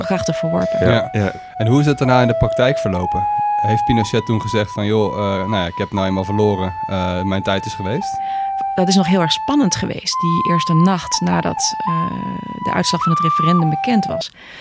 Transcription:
0.03 E5
1.04 F#5
1.55 F#5
1.60 E5
1.68 F#5
1.97 F#5
2.05 E5
2.94 A5
3.03 G#5
4.03 B5
5.00 B5
5.97 A5
7.49 A5
8.01 G5
9.09 A5
10.12 C6
10.80 C6
10.87 B5
11.14 A5
11.33 B5
11.38 A5
11.57 G5
11.64 A5
11.87 C6
12.12 B5
13.02 E6
13.10 D6
13.60 G5
14.09 E5

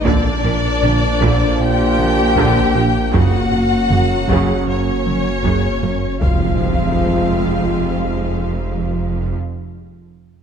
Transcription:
0.05 A#1 A#2 D3 F3 A#3 D4 F4 A#4 D5, taiko
0.44 A#1 A#2 F3 A#4
0.82 A#1 A#2 D3 D4, taiko mid
1.21 A#1 A#2 D3 A#3, taiko
1.59 A#2 G4 G5
1.98 A#3, taiko mid
2.37 A#1 A#2 D3 A#3, taiko
2.75 A#1 A#2 F3 D4
3.12 F#1 F#2 C#3 F#3 C#4 F#4 F#5, taiko
3.52 F#1 F#2 F#3 F#4
3.90 F#1 F#2 C#3 A#3, taiko mid
4.29 F#1 F#2 C#3 F#3, taiko
4.67 F#2 C#4 C#5
5.06 F#3, taiko mid
5.44 F#1 F#2 C#3 F#3, taiko
5.83 F#1 F#2 F#3 A#3
6.21 F1 F2 C3 F3 G#3 C4 F4 C5 F5, taiko, impact

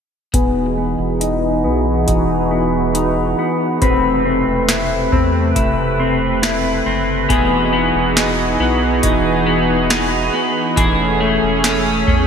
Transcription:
0.34 E1 E3 B3 D#4 F#4 G#4 B4, kick, closed hi-hat
0.78 B3
0.99 E1
1.20 D#4, closed hi-hat
1.64 B1 B3
2.07 E1 D#4, kick, closed hi-hat
2.51 B3
2.94 D#4, closed hi-hat
3.39 B3
3.82 E1 C3 A3 C4 B4, kick, closed hi-hat
4.25 C4
4.47 E1
4.69 E4, snare, closed hi-hat
5.12 E2 C4, kick
5.56 E1 E4, kick, closed hi-hat
6.00 C4
6.42 E4, snare, closed hi-hat
6.86 F#1 C4
7.29 E1 E3 B3 D#4 F#4 G#4, kick, closed hi-hat
7.73 B3
7.95 E1
8.16 D#4, snare, closed hi-hat
8.60 B1 B3
9.03 E1 D#4, kick, closed hi-hat
9.46 B3
9.90 D#4, snare, closed hi-hat
10.33 B3
10.76 E1 E3 A3 C#4 G#4, kick, closed hi-hat
11.20 A3
11.43 E1
11.64 C#4, snare, closed hi-hat
12.07 E2 A3, kick

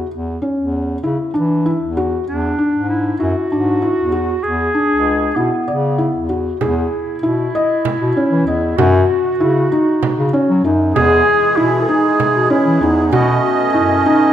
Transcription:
0.11 E2
0.42 C#4
0.59 E2
1.03 C#3 E4
1.34 E3 D4
1.66 E4
1.81 E2
1.97 F#4
2.27 E2 D4
2.58 D4
2.73 G#2
2.89 E4
3.20 F#2 E4 F#4
3.50 G#2 D4
3.82 E4
3.97 E2
4.12 F#4
4.43 E2 G#4
4.75 D4
4.90 C#2
5.36 B2 B3 E4
5.68 C#3 D5
5.98 E4
6.14 E2
6.29 F#4
6.60 E2 E4 G#4, frame drum
7.22 B2 E4
7.55 D#5
7.85 frame drum
8.00 B2
8.16 C#4
8.30 E3
8.46 E2 D#5
8.77 F#2 F#4, frame drum
9.40 C#3 E4
9.72 D#4
10.03 frame drum
10.17 C#3
10.33 C#4
10.49 F#3
10.64 F#2 D#4
10.94 E2 E3 G#3 G#4, frame drum
11.57 B2 E4
11.81 A4
11.88 D#4 G#4
12.20 frame drum
12.35 B2
12.50 C#4 E4
12.65 E3
12.81 E2 D#4
13.04 D#4
13.11 B2 A3 C#4 F#4 D#5, frame drum
13.74 F#2 E4, frame drum
14.06 D#4

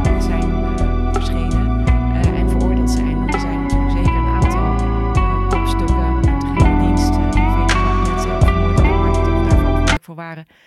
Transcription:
Already playing: G3 E5 F#5 D6
0.03 E1 G3 B3 D4, kick, closed hi-hat
0.07 E4 F#4
0.42 closed hi-hat
0.78 E1, closed hi-hat
1.14 cross-stick, closed hi-hat
1.51 A1, closed hi-hat
1.87 A#1 B3, kick, closed hi-hat
2.21 A1 G3 B3 C#4 C#5 B5, kick, closed hi-hat
2.25 E4 F#4
2.61 closed hi-hat
2.97 G1, closed hi-hat
3.29 D4, closed hi-hat
3.34 C#4, cross-stick
3.70 F#1, closed hi-hat
4.05 A#1 E4, kick, closed hi-hat
4.41 A1 G3 B3 C#4 E4 F#5, kick, closed hi-hat
4.45 G4 F#5
4.79 closed hi-hat
5.15 F#1 F#4, kick, closed hi-hat
5.51 cross-stick, closed hi-hat
5.55 E4
5.88 B1, closed hi-hat
6.24 F1, kick, closed hi-hat
6.28 C#4
6.57 G3 B3 E4 E5 F#5 D6, kick, closed hi-hat
6.61 E1 D4 E4 F#5
6.65 D4
6.97 closed hi-hat
7.33 F#1, closed hi-hat
7.37 E4
7.69 clap, closed hi-hat
7.75 F#4
8.05 E1, closed hi-hat
8.41 F1, kick, closed hi-hat
8.48 G4
8.76 E1 D3 G3 B3 G5, kick, closed hi-hat
8.81 E4 F#4
8.89 G4
9.14 closed hi-hat
9.51 E1, kick, closed hi-hat
9.55 D4
9.87 clap, closed hi-hat
9.92 D4

